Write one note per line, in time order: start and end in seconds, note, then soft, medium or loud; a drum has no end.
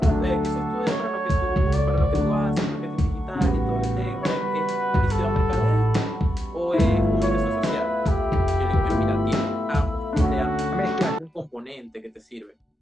0.02 0.64 D2 loud
0.02 2.09 F#3 medium
0.02 2.11 A3 medium
0.02 3.38 A4 medium
0.02 6.75 F#5 medium
0.02 6.75 C#6 medium
0.02 kick loud
0.02 closed hi-hat medium
0.06 2.13 D4 medium
0.06 0.91 A4 medium
0.45 closed hi-hat medium
0.87 1.75 C#5 medium
0.87 snare loud
0.87 closed hi-hat medium
1.29 kick loud
1.29 closed hi-hat medium
1.56 2.08 C#2 medium
1.56 kick medium
1.72 2.57 D5 loud
1.72 closed hi-hat medium
1.98 kick medium
2.12 2.52 D2 medium
2.12 3.40 D3 soft
2.12 3.41 F#3 soft
2.12 3.42 A3 soft
2.12 closed hi-hat soft
2.18 3.43 D4 soft
2.56 snare loud
2.56 closed hi-hat medium
2.98 kick loud
2.98 closed hi-hat medium
3.35 6.72 C#3 medium
3.35 6.74 G3 medium
3.41 4.02 A1 medium
3.41 6.75 G3 medium
3.41 6.76 B3 medium
3.41 6.75 B5 medium
3.41 kick loud
3.41 closed hi-hat loud
3.46 6.77 F#4 medium
3.84 closed hi-hat medium
4.23 4.28 C#5 medium
4.23 snare loud
4.23 closed hi-hat medium
4.27 5.13 B4 medium
4.69 closed hi-hat medium
4.94 5.46 G1 medium
4.94 kick loud
5.10 6.37 A4 loud
5.10 closed hi-hat medium
5.36 kick medium
5.53 5.90 A1 loud
5.53 closed hi-hat medium
5.94 snare loud
5.94 closed hi-hat medium
6.21 kick loud
6.37 closed hi-hat medium
6.74 8.85 A3 medium
6.74 8.83 E4 medium
6.79 7.40 G1 loud
6.79 8.87 B3 medium
6.79 10.14 A4 medium
6.79 10.14 E5 medium
6.79 10.14 B5 medium
6.79 10.14 E6 medium
6.79 kick loud
6.79 closed hi-hat loud
6.85 8.89 F4 medium
7.22 7.67 C#5 loud
7.22 closed hi-hat medium
7.63 8.09 B4 medium
7.63 snare loud
7.63 closed hi-hat medium
8.06 9.76 G4 loud
8.06 kick loud
8.06 closed hi-hat medium
8.32 8.84 F1 loud
8.32 kick medium
8.48 closed hi-hat medium
8.73 kick medium
8.88 9.28 G1 medium
8.88 10.15 A3 soft
8.88 10.17 B3 soft
8.88 10.16 E4 soft
8.88 closed hi-hat medium
8.93 10.18 F4 medium
9.32 snare loud
9.32 closed hi-hat medium
9.74 kick loud
9.74 closed hi-hat medium
10.13 11.19 A3 medium
10.13 11.19 D4 medium
10.13 11.19 A4 medium
10.13 11.19 F#5 medium
10.13 11.19 C#6 medium
10.13 kick loud
10.17 10.78 D2 loud
10.17 11.19 C#4 medium
10.17 11.05 F#4 medium
10.17 11.19 D6 medium
10.17 closed hi-hat medium
10.24 11.19 F#4 medium
10.59 closed hi-hat medium
10.85 snare soft
11.01 11.19 A4 loud
11.01 snare loud
11.01 closed hi-hat medium